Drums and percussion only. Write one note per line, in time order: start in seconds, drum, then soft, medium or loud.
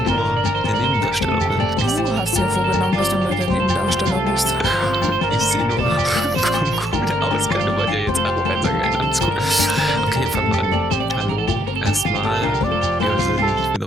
0.06 kick medium
0.06 closed hi-hat medium
0.06 high conga medium
0.06 low agogo medium
0.06 shekere medium
0.17 low conga medium
0.27 closed hi-hat soft
0.45 closed hi-hat soft
0.45 high conga medium
0.45 low conga medium
0.45 low agogo medium
0.45 shekere loud
0.56 shekere soft
0.64 snare medium
0.64 closed hi-hat medium
0.64 low conga soft
0.64 low agogo medium
0.74 low conga medium
0.74 shekere medium
0.83 closed hi-hat soft
0.83 high conga medium
0.94 shekere soft
1.02 closed hi-hat soft
1.02 low conga medium
1.02 low agogo medium
1.13 low conga soft
1.13 shekere medium
1.20 kick medium
1.20 closed hi-hat medium
1.20 high conga medium
1.20 low conga soft
1.20 shekere soft
1.30 low conga medium
1.41 closed hi-hat soft
1.41 low agogo medium
1.41 shekere medium
1.51 shekere soft
1.60 closed hi-hat soft
1.60 high conga medium
1.60 low conga medium
1.60 low agogo medium
1.78 snare medium
1.78 closed hi-hat medium
1.78 shekere loud
1.89 low conga medium
1.98 closed hi-hat medium
1.98 high conga medium
1.98 low agogo medium
2.06 shekere medium
2.17 closed hi-hat soft
2.17 low conga medium
2.35 kick medium
2.35 closed hi-hat medium
2.35 high conga medium
2.35 low agogo medium
2.35 shekere loud
2.45 low conga medium
2.54 closed hi-hat soft
2.73 closed hi-hat soft
2.73 high conga medium
2.73 low conga medium
2.73 low agogo medium
2.73 shekere loud
2.83 shekere soft
2.93 snare medium
2.93 closed hi-hat medium
2.93 low agogo medium
3.02 low conga medium
3.02 shekere medium
3.12 closed hi-hat soft
3.12 high conga medium
3.22 shekere soft
3.31 closed hi-hat medium
3.31 low conga medium
3.31 low agogo medium
3.40 low conga soft
3.40 shekere medium
3.50 kick medium
3.50 closed hi-hat medium
3.50 high conga medium
3.50 low conga soft
3.50 shekere soft
3.60 low conga medium
3.69 closed hi-hat soft
3.69 low agogo medium
3.69 shekere loud
3.88 closed hi-hat soft
3.88 high conga medium
3.88 low conga medium
3.88 low agogo medium
4.06 snare medium
4.06 closed hi-hat medium
4.06 shekere medium
4.16 low conga medium
4.26 closed hi-hat soft
4.26 high conga medium
4.26 low agogo medium
4.36 shekere medium
4.45 closed hi-hat soft
4.45 low conga medium
4.64 kick medium
4.64 closed hi-hat medium
4.64 high conga medium
4.64 low conga soft
4.64 low agogo medium
4.64 shekere loud
4.73 low conga medium
4.83 closed hi-hat soft
4.93 low conga soft
4.93 shekere soft
5.01 closed hi-hat soft
5.01 high conga medium
5.01 low conga medium
5.01 low agogo medium
5.01 shekere loud
5.21 snare medium
5.21 closed hi-hat medium
5.21 low agogo medium
5.31 low conga medium
5.31 shekere medium
5.40 closed hi-hat medium
5.40 high conga medium
5.40 shekere soft
5.59 closed hi-hat medium
5.59 low conga medium
5.59 low agogo medium
5.70 shekere medium
5.78 kick medium
5.78 closed hi-hat medium
5.78 high conga medium
5.78 low conga soft
5.78 shekere soft
5.88 low conga medium
5.88 shekere soft
5.97 snare soft
5.97 closed hi-hat medium
5.97 low conga soft
5.97 low agogo medium
5.97 shekere medium
6.07 low conga soft
6.07 shekere soft
6.16 closed hi-hat medium
6.16 high conga medium
6.16 low conga medium
6.16 low agogo medium
6.25 low conga soft
6.25 shekere soft
6.34 snare medium
6.34 closed hi-hat medium
6.34 low conga soft
6.34 shekere loud
6.45 low conga medium
6.45 shekere soft
6.54 closed hi-hat medium
6.54 high conga medium
6.54 low agogo medium
6.65 shekere medium
6.73 closed hi-hat medium
6.73 low conga medium
6.84 shekere soft
6.93 kick medium
6.93 closed hi-hat medium
6.93 high conga medium
6.93 low agogo medium
6.93 shekere medium
7.03 low conga medium
7.12 closed hi-hat soft
7.31 closed hi-hat soft
7.31 high conga medium
7.31 low conga medium
7.31 low agogo medium
7.41 shekere soft
7.50 snare medium
7.50 closed hi-hat medium
7.50 low agogo medium
7.59 low conga medium
7.59 shekere medium
7.69 closed hi-hat soft
7.69 high conga medium
7.79 shekere soft
7.87 closed hi-hat soft
7.87 low conga medium
7.87 low agogo medium
7.98 low conga soft
8.07 kick medium
8.07 closed hi-hat medium
8.07 high conga medium
8.07 low conga soft
8.07 shekere soft
8.17 low conga medium
8.26 snare soft
8.26 closed hi-hat soft
8.26 low agogo medium
8.37 shekere soft
8.45 closed hi-hat soft
8.45 high conga medium
8.45 low conga medium
8.45 low agogo medium
8.64 snare medium
8.64 closed hi-hat medium
8.64 shekere loud
8.74 low conga medium
8.83 closed hi-hat medium
8.83 high conga medium
8.83 low agogo medium
8.91 shekere medium
9.02 closed hi-hat medium
9.02 low conga medium
9.21 kick medium
9.21 closed hi-hat medium
9.21 high conga medium
9.21 low agogo medium
9.21 shekere loud
9.31 low conga medium
9.40 closed hi-hat medium
9.58 closed hi-hat soft
9.58 high conga loud
9.58 low conga loud
9.58 low agogo medium
9.58 shekere loud
9.77 snare medium
9.77 closed hi-hat medium
9.77 low conga soft
9.77 low agogo medium
9.87 low conga medium
9.87 shekere medium
9.96 closed hi-hat medium
9.96 high conga medium
10.06 shekere soft
10.15 closed hi-hat medium
10.15 low conga medium
10.15 low agogo medium
10.25 shekere medium
10.34 kick medium
10.34 closed hi-hat medium
10.34 high conga medium
10.34 low conga soft
10.34 shekere soft
10.43 low conga medium
10.53 closed hi-hat soft
10.53 low agogo medium
10.53 shekere loud
10.63 shekere soft
10.72 closed hi-hat soft
10.72 high conga medium
10.72 low conga medium
10.72 low agogo medium
10.91 snare medium
10.91 closed hi-hat medium
10.91 shekere loud
11.00 low conga medium
11.10 closed hi-hat soft
11.10 low agogo medium
11.20 shekere medium
11.28 closed hi-hat soft
11.28 low conga medium
11.48 kick medium
11.48 closed hi-hat medium
11.48 high conga loud
11.48 low agogo medium
11.48 shekere medium
11.57 low conga medium
11.67 closed hi-hat medium
11.85 closed hi-hat soft
11.85 high conga loud
11.85 low conga loud
11.85 low agogo medium
11.85 shekere loud
11.96 shekere soft
12.05 snare medium
12.05 closed hi-hat medium
12.05 low conga soft
12.05 low agogo medium
12.14 low conga medium
12.14 shekere medium
12.23 closed hi-hat medium
12.23 high conga medium
12.35 shekere soft
12.43 closed hi-hat medium
12.43 low conga loud
12.43 low agogo medium
12.53 low conga soft
12.53 shekere medium
12.61 kick medium
12.61 closed hi-hat medium
12.61 high conga medium
12.61 low conga soft
12.61 shekere soft
12.72 low conga medium
12.81 closed hi-hat soft
12.81 low agogo medium
12.81 shekere loud
12.92 shekere soft
13.00 closed hi-hat medium
13.00 high conga medium
13.00 low agogo medium
13.19 snare medium
13.19 closed hi-hat medium
13.19 shekere loud
13.30 low conga medium
13.38 closed hi-hat medium
13.38 high conga loud
13.38 low agogo medium
13.48 shekere medium
13.57 closed hi-hat medium
13.57 low conga medium